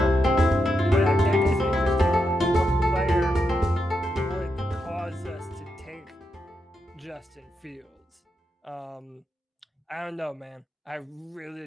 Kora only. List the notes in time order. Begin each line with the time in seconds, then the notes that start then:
Already playing: C3 C4 A4 C5
0.00 E4
0.24 C4
0.37 E4
0.66 E4
0.79 F4
0.92 C3
1.06 A4
1.19 F4
1.33 G3
1.60 C4
1.73 E4
1.86 G4
1.99 F3
2.13 A4
2.41 F4
2.55 A4
2.82 A4
2.96 A#4
3.08 F3
3.22 D5
3.35 A#4
3.49 C4
3.76 F4
3.90 A4
4.03 C5
4.17 C3
4.31 E4
4.58 C4
4.70 E4
4.98 E4
5.12 F4
5.25 C3
5.39 A4
5.53 F4
5.66 G3
5.93 C4
6.07 E4
6.21 G4
6.34 F3
6.47 A4
6.74 F4
6.88 A4
7.15 A4
7.28 A#4
7.42 F3
7.57 D5
7.70 A#4
7.84 C4
8.11 F4
8.25 A4
8.38 C5